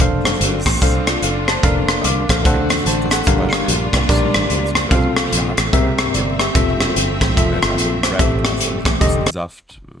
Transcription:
0.00 F1 C4 D4 F4 A4 C5 F5, kick, closed hi-hat
0.25 cross-stick, closed hi-hat
0.41 G1, closed hi-hat
0.66 A1, kick, cross-stick, closed hi-hat
0.82 C2 D4 A4 C5 F5, kick, closed hi-hat
1.07 F4 D5, cross-stick, closed hi-hat
1.22 F#1 A4 F5, closed hi-hat
1.48 C5 A5, cross-stick, closed hi-hat
1.63 F1 A#3 D4 A4 A#4 F5, kick, closed hi-hat
1.89 cross-stick, closed hi-hat
2.04 C2 F5 D6, closed hi-hat
2.29 A#1 A4 F5, kick, cross-stick, closed hi-hat
2.44 D2 D3 C4 D4 F#4 A4 C5 F#5, kick, closed hi-hat
2.70 cross-stick, closed hi-hat
2.86 A1 C5 A5, closed hi-hat
3.11 A4 F#5, cross-stick, closed hi-hat
3.27 G1 G2 G3 A#3 D4 F4 G4 A#4 F5, kick, closed hi-hat
3.53 cross-stick, closed hi-hat
3.68 A#1, closed hi-hat
3.93 C2, kick, cross-stick, closed hi-hat
4.09 A#1 D4 G4 A#4 D5, kick, closed hi-hat
4.34 A1, cross-stick, closed hi-hat
4.50 C#2, closed hi-hat
4.75 cross-stick, closed hi-hat
4.91 C2 C3 F3 A3 C4 F4 G4 F5, kick, closed hi-hat
4.97 A4
5.17 cross-stick, closed hi-hat
5.32 A#1, closed hi-hat
5.57 A1, cross-stick, closed hi-hat
5.73 C2 C3 G3 A#3 C4 G4 A#4 E5, kick, closed hi-hat
5.98 cross-stick, closed hi-hat
6.14 G1 D5, closed hi-hat
6.39 G4 E5, cross-stick, closed hi-hat
6.55 F1 F3 A3 C4 F4 A4 E5, kick, closed hi-hat
6.81 cross-stick, closed hi-hat
6.96 G1, closed hi-hat
7.21 A1, kick, cross-stick, closed hi-hat
7.37 F1 C4 F4 A4 E5, kick, closed hi-hat
7.62 G1, cross-stick, closed hi-hat
7.78 A#1, closed hi-hat
8.03 cross-stick, closed hi-hat
8.19 A1 A2 G3 C4 G4 A4 E5, kick, closed hi-hat
8.45 cross-stick, closed hi-hat
8.60 G1, closed hi-hat
8.85 A1, kick, cross-stick, closed hi-hat
9.01 F1 D3 C4 G4 A4 D#5, kick, closed hi-hat
9.26 cross-stick, closed hi-hat

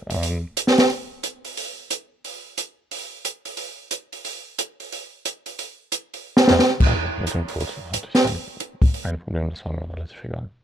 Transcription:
0.10 open hi-hat
0.23 open hi-hat
0.57 closed hi-hat
0.67 snare
0.78 snare, open hi-hat
0.90 open hi-hat
1.23 closed hi-hat
1.45 open hi-hat
1.57 open hi-hat
1.90 closed hi-hat
2.24 open hi-hat
2.58 closed hi-hat
2.91 open hi-hat
3.25 closed hi-hat
3.45 open hi-hat
3.57 open hi-hat
3.91 closed hi-hat
4.12 open hi-hat
4.25 open hi-hat
4.58 closed hi-hat
4.80 open hi-hat
4.92 open hi-hat
5.25 closed hi-hat
5.46 open hi-hat
5.59 open hi-hat
5.92 closed hi-hat
6.14 open hi-hat
6.37 snare
6.48 snare
6.59 snare
6.80 kick, crash
7.27 closed hi-hat
7.48 open hi-hat
7.60 open hi-hat
7.93 closed hi-hat
8.15 snare, open hi-hat
8.27 open hi-hat
8.60 closed hi-hat
8.82 kick, open hi-hat
8.94 open hi-hat

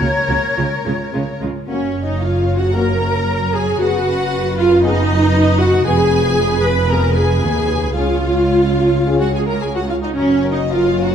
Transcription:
Already playing: C#3 A#4 C#5
0.00 C#2 C#3 A#3
0.29 C#2 C#3 A#3 F#4
0.56 C#2 C#3 G#3 F4
0.85 C#2 C#3 G#3 F4
1.13 C#2 C#3 G#3 F4
1.41 C#2 C#3 G#3 F4
1.67 F#1 F#2 A#3 C#4 F#4 C#5
2.04 D#4 D#5
2.21 F4 F5
2.58 F#4 F#5
2.75 A#3 F#4 A#4 C#5 A#5
3.55 G#4 G#5
3.80 F#1 F#2 B3 F#4 G#4 B4 F#5
4.58 F4 F5
4.83 B3 D#4 G#4 B4 D#5
5.60 F#4 F#5
5.84 F1 F2 B3 G#4 B4 G#5
6.63 B4 B5
6.90 B3 G#4 A#4 A#5
7.16 G#4 G#5
7.43 D#2
7.96 C#2 C#4 F4 G#4 C#5 F5
9.07 C#4 G#4
9.20 F#4 F#5
9.34 G#4 G#5
9.48 A#4 A#5
9.61 G#4 G#5
9.75 F#4 F#5
9.89 F4 F5
10.03 D#4 D#5
10.15 F#1 F#2 C#4 F#4 A#4 C#5
10.29 C#5
10.43 A#4
10.52 D#4 C#5 D#5
10.70 F4 A#4 F5
10.84 C#5
10.97 A#4
11.05 F#4 F#5
11.11 C#5

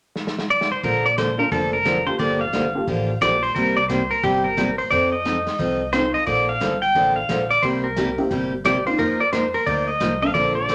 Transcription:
0.16 snare
0.27 snare
0.38 snare
0.50 D5
0.61 snare
0.72 C5
0.83 A#1 D3 F3 A#3 D4 A4 A#4, kick, open hi-hat
1.06 D5
1.18 D3 F3 A#3 D4 A4 C5, snare, closed hi-hat
1.38 A#3 D4 F4 A4 A#4
1.51 F1 D3 F3 A#3 D4 A4, kick, open hi-hat
1.73 A#4
1.85 D3 F3 A#3 D4 A4, snare, closed hi-hat
2.06 A#3 F4 G4 A4 C5
2.19 G1 D3 F3 A#3 D4 G4 D5, kick, open hi-hat
2.41 F5
2.53 G1 D3 F3 A#3 D4 G4, snare, closed hi-hat
2.75 A#3 F4 G4 A4
2.87 A1 D3 F3 A#3 D4 G4, kick, open hi-hat
3.21 A#1 D3 F3 A#3 D4 G4 D5, snare, closed hi-hat
3.43 C5, open hi-hat
3.55 C2 C3 G3 A#3 E4 G4 A#4, kick, open hi-hat
3.77 D5
3.88 C3 G3 A#3 E4 G4 C5, snare, closed hi-hat
4.11 A#4, open hi-hat
4.23 G1 C3 G3 A#3 E4 G4, kick, open hi-hat
4.44 A#4
4.57 C3 G3 A#3 E4 G4, snare, closed hi-hat
4.78 C5, open hi-hat
4.90 F2 F3 C4 D#4 A4 D5, kick, open hi-hat
5.12 D#5
5.25 F3 C4 D#4 A4, snare, closed hi-hat
5.47 snare, open hi-hat
5.59 C2 F3 C4 D#4 A4, kick, open hi-hat
5.93 F3 C4 D#4 F4 A4 C5, snare, closed hi-hat
6.14 D#5, open hi-hat
6.26 A#1 D3 F3 A#3 D4 A4 D5, kick, open hi-hat
6.49 F5
6.60 G1 D3 F3 A#3 D4 A4, snare, closed hi-hat
6.82 G5, open hi-hat
6.95 A1 D3 F3 A#3 D4 A4, kick, open hi-hat
7.16 F5
7.29 A#1 D3 F3 A#3 D4 A4, snare, closed hi-hat
7.50 D5, open hi-hat
7.63 C2 C3 G3 A#3 E4 G4 C5, kick, open hi-hat
7.84 A#4
7.97 C3 G3 A#3 E4 G4, snare, closed hi-hat
8.18 A#3 C4 E4 G4, open hi-hat
8.31 G1 C3 G3 A#3 E4 G4, kick, open hi-hat
8.65 C3 G3 A#3 E4 G4 D5, snare, closed hi-hat
8.86 A#3 C4 D#4 F4 C5, open hi-hat
8.98 F2 F3 A#3 D#4 F4 A#4, kick, open hi-hat
9.20 D5
9.33 F3 A#3 D#4 F4 A#4 C5, snare, closed hi-hat
9.54 A#4, open hi-hat
9.66 D2 F3 A#3 D#4 F4 A#4 D5, kick, open hi-hat
9.88 D#5
10.00 C2 F3 A#3 D#4 F4 A#4, snare, closed hi-hat
10.22 A#3 C4 D4 A4 F5, open hi-hat
10.34 A#1 D3 F3 A#3 D4 A4 D5, kick, open hi-hat
10.55 D5
10.69 D3 F3 A#3 D4 A4, snare, closed hi-hat

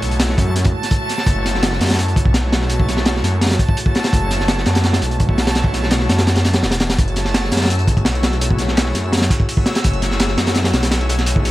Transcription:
Already playing: B1 G#3 A3 E4 F#4 C#5 A5
0.02 closed hi-hat
0.11 closed hi-hat
0.20 snare, closed hi-hat
0.29 snare
0.38 F#2, kick, closed hi-hat
0.56 snare, closed hi-hat
0.64 kick, closed hi-hat
0.83 snare, closed hi-hat
0.91 kick, closed hi-hat
1.09 snare, closed hi-hat
1.18 snare
1.26 F#1 G#3 A3 E4 F#4 C#5, kick, closed hi-hat
1.45 snare, closed hi-hat
1.55 snare
1.63 snare, closed hi-hat
1.72 snare
1.81 F#2, snare, closed hi-hat
1.86 snare, closed hi-hat
1.90 snare, closed hi-hat
1.94 snare, closed hi-hat
1.99 closed hi-hat
2.08 closed hi-hat
2.16 B1, kick, closed hi-hat
2.25 kick
2.34 snare, closed hi-hat
2.52 snare, closed hi-hat
2.62 snare
2.70 G#3 A3 E4 F#4 C#5, closed hi-hat
2.80 kick
2.88 snare, closed hi-hat
2.97 snare
3.06 snare, closed hi-hat
3.16 snare
3.23 F#2, snare, closed hi-hat
3.41 snare, closed hi-hat
3.46 snare, closed hi-hat
3.51 snare, closed hi-hat
3.59 kick, closed hi-hat
3.69 kick
3.77 closed hi-hat
3.86 kick
3.95 snare, closed hi-hat
4.04 snare, closed hi-hat
4.13 F#1 G#3 A3 E4 F#4 C#5, kick, closed hi-hat
4.31 snare, closed hi-hat
4.40 snare
4.48 snare, closed hi-hat
4.58 snare
4.66 F#2, snare, closed hi-hat
4.75 snare, closed hi-hat
4.84 snare, closed hi-hat
4.93 snare, closed hi-hat
5.02 B1, closed hi-hat
5.11 closed hi-hat
5.20 kick, closed hi-hat
5.29 kick
5.38 snare, closed hi-hat
5.47 snare, closed hi-hat
5.55 G#3 A3 E4 F#4 C#5, snare, closed hi-hat
5.64 kick
5.73 snare, closed hi-hat
5.83 snare
5.91 snare, closed hi-hat
6.00 snare
6.09 F#2, snare, closed hi-hat
6.18 snare, closed hi-hat
6.27 snare, closed hi-hat
6.36 snare, closed hi-hat
6.45 snare, closed hi-hat
6.53 snare, closed hi-hat
6.63 E1, snare, closed hi-hat
6.71 snare, closed hi-hat
6.80 snare, closed hi-hat
6.90 snare, closed hi-hat
6.98 F#1 A3 E4 F#4 G#4 C#5 E6, kick, closed hi-hat
7.08 closed hi-hat
7.16 snare, closed hi-hat
7.25 snare
7.34 snare, closed hi-hat
7.44 snare
7.52 F#2, snare, closed hi-hat
7.57 snare, closed hi-hat
7.61 snare, closed hi-hat
7.65 snare, closed hi-hat
7.70 closed hi-hat
7.79 closed hi-hat
7.87 B1, kick, closed hi-hat
7.97 kick, closed hi-hat
8.05 snare, closed hi-hat
8.15 closed hi-hat
8.23 snare, closed hi-hat
8.33 snare, closed hi-hat
8.41 A3 E4 F#4 G#4 C#5, closed hi-hat
8.51 kick
8.59 snare, closed hi-hat
8.68 snare
8.77 snare, closed hi-hat
8.86 snare
8.95 F#2, snare, closed hi-hat
9.13 snare, closed hi-hat
9.17 snare, closed hi-hat
9.22 snare, closed hi-hat
9.30 kick, snare, closed hi-hat
9.40 kick
9.49 closed hi-hat, open hi-hat
9.57 kick
9.66 snare, closed hi-hat
9.75 snare, closed hi-hat
9.84 F#1 A3 E4 F#4 G#4 C#5, kick, closed hi-hat
9.93 closed hi-hat
10.02 snare, closed hi-hat
10.11 snare
10.20 snare, closed hi-hat
10.28 snare
10.38 F#2, snare, closed hi-hat
10.47 snare, closed hi-hat
10.55 snare, closed hi-hat
10.64 snare, closed hi-hat
10.74 B1, snare, closed hi-hat
10.83 snare, closed hi-hat
10.91 snare, closed hi-hat
11.01 closed hi-hat
11.09 snare, closed hi-hat
11.18 snare, closed hi-hat
11.26 A3 E4 F#4 G#4 C#5, closed hi-hat
11.36 kick
11.45 closed hi-hat

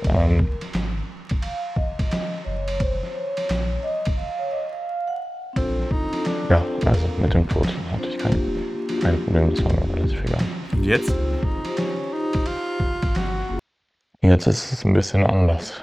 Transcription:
Already playing: A#4
0.04 C#2, kick, ride
0.27 snare
0.39 kick
0.61 snare, ride
0.74 G#1, snare, hi-hat pedal, ride
1.29 kick, ride
1.42 F5, ride
1.76 D#5, kick
1.99 kick, snare, ride
2.11 snare, hi-hat pedal, ride
2.34 snare
2.45 F#1 C#5
2.68 ride
2.79 C5, kick, ride
3.03 snare
3.14 C#5
3.37 snare, ride
3.49 A#1, snare, hi-hat pedal, ride
3.83 D#5
4.05 kick, ride
4.17 F5
4.39 C#5
4.51 D#5
4.73 F5
5.07 F#5
5.53 A#1 C4 D4 F4 A4, kick, ride
5.57 C4
5.79 snare
5.91 D#4, kick
6.10 C4 D4 F4 A4, snare, ride
6.25 D4, snare, hi-hat pedal, ride
6.61 C4
6.81 A#3, kick, ride
6.94 ride
7.28 kick
7.51 F1, kick, snare, ride
7.63 snare, hi-hat pedal, ride
7.86 snare
7.95 C4 D4 F4 C5
8.19 ride
8.30 D#1 A#3 D4 F4 G4, kick, ride
8.55 snare
8.86 A#3 D4 F4 F#4, snare, ride
8.96 G4
9.01 snare, hi-hat pedal, ride
9.57 D1, kick, ride
9.70 kick, ride
10.04 G1, kick
10.27 snare, ride
10.39 snare, hi-hat pedal, ride
10.62 snare
10.72 A#3 D4 F4 G4, kick
10.95 ride
11.06 C#2 C4 D#4 F4 G#4, kick, ride
11.31 snare
11.43 D#4, kick
11.63 D#4 F4 G4 C5, snare, ride
11.77 C#4, snare, hi-hat pedal, ride
12.13 D#4
12.33 kick, ride
12.46 F4, ride
12.80 kick
13.02 G#1, kick, snare, ride
13.15 G1 F#4, snare, hi-hat pedal, ride
13.38 snare
13.48 F#1 A#3 C#4 F4 G#4

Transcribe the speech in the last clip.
Ähm, ja, also mit dem Tod hatte ich keine, keine Probleme, das war mir relativ egal. Und jetzt? Jetzt ist es ein bisschen anders.